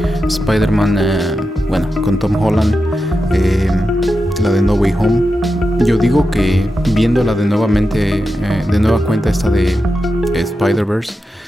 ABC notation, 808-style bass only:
X:1
M:4/4
L:1/16
Q:1/4=156
K:Fm
V:1 name="808-style bass" clef=bass
E,,,2 E,,,4 E,,,6 z4 | E,,,8- E,,,2 E,,4 z2 | F,,,2 C,,4 F,,,6 z4 | F,,,6- F,,, C,,3 F,,,6 |
E,,,2 E,,,4 E,,,6 z4 | E,,,8- E,,,2 E,,4 z2 | F,,,2 C,,4 F,,,6 z4 |]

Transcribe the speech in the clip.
Spider-Man, eh, bueno, con Tom Holland, eh, la de No Way Home, yo digo que viéndola de nuevamente, eh, de nueva cuenta esta de Spider-Verse,